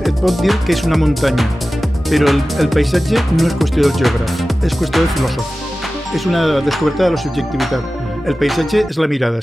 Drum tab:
CC |----------------|----------------|----------------|x---------------|
HH |x-oxx-oxx-oxx-ox|x-oxx-oxx-oxx-ox|x-oxx-oxx-oxx-ox|----------------|
SH |xxxxxxxxxxxxxxxx|xxxxxxxxxxxxxxxx|xxxxxxxxxxxxxxxx|----------------|
CP |----x-------x---|----x-------x---|----x-x-----x---|----x-------x---|
BD |o---o---o---o---|o---o---o-o-o---|o---o---o-o-o---|----------------|

CC |----------------|
HH |----------------|
SH |----------------|
CP |----x-------x---|
BD |----------------|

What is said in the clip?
Et pot dir que és una muntanya, però el, el paisatge no és qüestió dels geògrafs, és qüestió de filòsofs. És una descoberta de la subjectivitat. Uh -huh. El paisatge és la mirada.